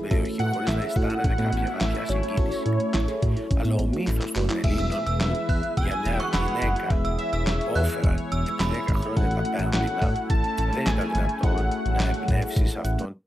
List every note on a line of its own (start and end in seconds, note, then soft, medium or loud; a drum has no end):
0.00 0.11 G#3 medium
0.00 0.11 B3 medium
0.00 0.11 G#4 medium
0.11 0.24 A1 loud
0.11 2.33 A3 medium
0.11 4.60 A3 medium
0.11 2.33 C#4 medium
0.11 4.60 C#4 medium
0.11 2.33 E4 medium
0.11 4.60 E4 loud
0.11 0.30 F#4 medium
0.11 2.33 A4 medium
0.11 kick loud
0.11 closed hi-hat medium
0.25 closed hi-hat medium
0.39 0.52 A2 loud
0.39 0.58 E4 medium
0.39 0.69 F#5 loud
0.39 closed hi-hat medium
0.54 closed hi-hat medium
0.67 0.80 A1 loud
0.67 0.77 E4 medium
0.67 0.98 E5 loud
0.67 snare loud
0.67 clap loud
0.67 closed hi-hat medium
0.82 0.91 G#4 medium
0.82 closed hi-hat medium
0.96 1.09 A2 loud
0.96 1.05 F#4 medium
0.96 1.82 F#5 loud
0.96 kick medium
0.96 open hi-hat medium
1.10 1.19 E4 medium
1.10 closed hi-hat medium
1.24 1.37 A1 loud
1.24 1.34 C#4 medium
1.24 kick loud
1.24 closed hi-hat medium
1.38 1.51 A2 loud
1.38 1.48 B3 medium
1.38 closed hi-hat soft
1.52 1.65 A1 loud
1.52 1.62 B3 medium
1.52 closed hi-hat medium
1.67 1.76 F#4 medium
1.67 closed hi-hat medium
1.81 1.94 A1 medium
1.81 1.99 E4 medium
1.81 2.11 E5 loud
1.81 snare loud
1.81 clap loud
1.81 closed hi-hat medium
1.95 closed hi-hat soft
2.09 2.22 G#1 medium
2.09 2.18 F#4 medium
2.09 4.07 C#5 loud
2.09 closed hi-hat medium
2.23 2.32 E4 medium
2.23 closed hi-hat medium
2.37 2.50 A1 loud
2.37 4.60 A3 medium
2.37 4.60 C#4 medium
2.37 4.60 E4 medium
2.37 2.56 F#4 loud
2.37 4.60 A4 medium
2.37 kick loud
2.37 closed hi-hat medium
2.52 closed hi-hat medium
2.66 2.78 A2 loud
2.66 2.84 E4 medium
2.66 closed hi-hat medium
2.80 closed hi-hat medium
2.94 3.07 A1 loud
2.94 3.03 E4 medium
2.94 snare loud
2.94 clap loud
2.94 closed hi-hat medium
3.08 3.17 G#4 medium
3.08 closed hi-hat medium
3.22 3.35 A2 loud
3.22 3.32 F#4 medium
3.22 kick medium
3.22 closed hi-hat medium
3.36 3.46 E4 medium
3.36 closed hi-hat medium
3.51 3.63 A1 loud
3.51 3.60 C#4 medium
3.51 kick loud
3.51 closed hi-hat medium
3.65 3.77 A2 loud
3.65 3.74 B3 medium
3.65 closed hi-hat soft
3.79 3.92 A1 loud
3.79 3.88 B3 medium
3.79 closed hi-hat medium
3.93 4.02 F#4 medium
3.93 closed hi-hat medium
4.07 4.20 A1 loud
4.07 4.26 E4 medium
4.07 clap medium
4.07 closed hi-hat medium
4.21 clap medium
4.21 closed hi-hat soft
4.35 4.48 F#1 loud
4.35 4.45 F#4 medium
4.35 clap medium
4.35 open hi-hat medium
4.50 4.59 E4 medium
4.50 clap medium
4.50 closed hi-hat medium
4.64 4.77 E1 loud
4.64 9.13 E3 medium
4.64 6.86 G#3 medium
4.64 6.86 B3 medium
4.64 13.05 E4 medium
4.64 6.86 E4 medium
4.64 9.13 G#4 medium
4.64 6.86 G#4 medium
4.64 6.88 B4 loud
4.64 5.17 E5 loud
4.64 kick loud
4.64 closed hi-hat medium
4.64 crash loud
4.78 4.91 E1 medium
4.78 4.87 E6 medium
4.78 closed hi-hat medium
4.92 closed hi-hat medium
5.06 5.19 E1 loud
5.06 5.23 E6 medium
5.06 closed hi-hat medium
5.20 5.33 E1 loud
5.20 5.73 E5 loud
5.20 snare loud
5.20 clap loud
5.20 closed hi-hat medium
5.35 closed hi-hat medium
5.49 5.62 E2 loud
5.49 5.58 F#6 medium
5.49 kick loud
5.49 open hi-hat medium
5.63 closed hi-hat medium
5.77 5.90 E1 loud
5.77 6.18 G#5 loud
5.77 5.86 E6 medium
5.77 kick loud
5.77 closed hi-hat medium
5.92 closed hi-hat soft
6.05 6.18 E1 loud
6.05 closed hi-hat medium
6.18 6.34 F#5 loud
6.18 6.28 C#6 medium
6.18 closed hi-hat medium
6.33 6.46 E1 loud
6.33 6.92 F#5 loud
6.33 6.74 B5 medium
6.33 snare loud
6.33 clap loud
6.33 closed hi-hat medium
6.48 closed hi-hat soft
6.62 6.75 F#1 loud
6.62 closed hi-hat medium
6.76 closed hi-hat medium
6.90 7.03 E1 loud
6.90 9.13 G#3 medium
6.90 9.13 B3 medium
6.90 9.13 E4 medium
6.90 9.13 G#4 medium
6.90 9.15 C#5 medium
6.90 7.18 E5 medium
6.90 kick loud
6.90 closed hi-hat medium
7.05 7.17 E1 loud
7.05 7.13 E6 medium
7.05 closed hi-hat medium
7.19 8.00 E5 medium
7.19 closed hi-hat medium
7.33 7.45 E1 loud
7.33 7.50 E6 medium
7.33 closed hi-hat medium
7.47 7.60 E1 loud
7.47 snare loud
7.47 clap loud
7.47 closed hi-hat medium
7.61 closed hi-hat medium
7.75 7.88 E2 loud
7.75 7.84 F#6 medium
7.75 open hi-hat medium
7.89 closed hi-hat medium
8.04 8.16 E1 loud
8.04 kick loud
8.04 closed hi-hat medium
8.18 closed hi-hat soft
8.32 8.44 E1 loud
8.32 8.49 E6 medium
8.32 closed hi-hat medium
8.46 closed hi-hat medium
8.60 8.73 E1 loud
8.60 9.00 B5 medium
8.60 snare loud
8.60 clap loud
8.60 closed hi-hat medium
8.74 closed hi-hat soft
8.88 9.01 G#1 medium
8.88 kick medium
8.88 closed hi-hat medium
9.02 closed hi-hat medium
9.16 9.29 A1 loud
9.16 11.39 A3 medium
9.16 13.05 A3 medium
9.16 11.39 C#4 medium
9.16 13.05 C#4 medium
9.16 11.39 E4 medium
9.16 11.39 A4 medium
9.16 9.69 F#5 loud
9.16 kick loud
9.16 closed hi-hat medium
9.31 9.43 A1 loud
9.31 closed hi-hat medium
9.45 closed hi-hat medium
9.59 9.72 A1 loud
9.59 closed hi-hat medium
9.73 9.86 A1 loud
9.73 10.26 F#5 loud
9.73 snare loud
9.73 clap loud
9.73 closed hi-hat medium
9.87 closed hi-hat medium
10.02 10.14 A2 loud
10.02 kick medium
10.02 open hi-hat medium
10.16 closed hi-hat medium
10.30 10.43 A1 loud
10.30 10.88 A5 loud
10.30 kick loud
10.30 closed hi-hat medium
10.44 closed hi-hat soft
10.58 10.71 A1 loud
10.58 closed hi-hat medium
10.73 closed hi-hat medium
10.86 10.99 A1 loud
10.86 11.43 G#5 loud
10.86 snare loud
10.86 clap loud
10.86 closed hi-hat medium
11.01 closed hi-hat soft
11.15 11.27 G#1 loud
11.15 closed hi-hat medium
11.29 closed hi-hat medium
11.43 11.56 A1 loud
11.43 13.05 A3 medium
11.43 13.05 C#4 medium
11.43 13.05 E4 medium
11.43 13.05 G#4 medium
11.43 11.70 F#5 loud
11.43 kick loud
11.43 closed hi-hat medium
11.57 11.70 A1 loud
11.57 closed hi-hat medium
11.71 12.53 F#5 loud
11.71 closed hi-hat medium
11.86 11.98 A1 medium
11.86 closed hi-hat medium
11.99 12.12 A1 loud
11.99 snare loud
11.99 clap loud
11.99 closed hi-hat medium
12.14 closed hi-hat medium
12.28 12.41 A2 loud
12.28 kick loud
12.28 closed hi-hat medium
12.42 closed hi-hat medium
12.56 12.69 A1 loud
12.56 kick loud
12.56 closed hi-hat medium
12.71 closed hi-hat soft
12.84 12.97 A1 loud
12.84 13.05 F#5 medium
12.84 closed hi-hat medium
12.99 closed hi-hat medium